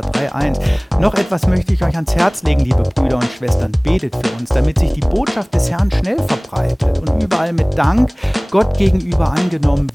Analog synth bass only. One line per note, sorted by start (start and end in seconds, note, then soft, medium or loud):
0.03 0.11 G1 medium
0.40 0.76 F#1 loud
0.91 1.10 F#1 loud
1.43 1.61 F#1 medium
1.82 1.90 C#2 loud
2.07 2.16 A1 medium
2.45 2.63 C#2 medium
2.71 2.89 F#1 loud
2.97 3.15 F#1 loud
3.48 3.66 F#1 medium
3.87 3.96 A1 loud
4.13 4.21 B1 medium
4.51 4.69 B1 loud
4.76 4.94 E1 loud
5.02 5.20 E1 loud
5.53 5.71 B1 medium
5.92 6.01 A1 medium
6.18 6.26 G1 medium
6.55 6.74 B1 loud
6.81 6.99 E1 loud
7.07 7.25 E1 loud
7.58 7.76 G1 medium
7.97 8.06 A1 loud
8.23 8.32 G1 medium
8.61 8.97 F#1 loud
9.12 9.30 F#1 loud
9.63 9.81 F#1 medium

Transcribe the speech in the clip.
3.1. Noch etwas möchte ich euch ans Herz legen, liebe Brüder und Schwestern. Betet für uns, damit sich die Botschaft des Herrn schnell verbreitet und überall mit Dank Gott gegenüber angenommen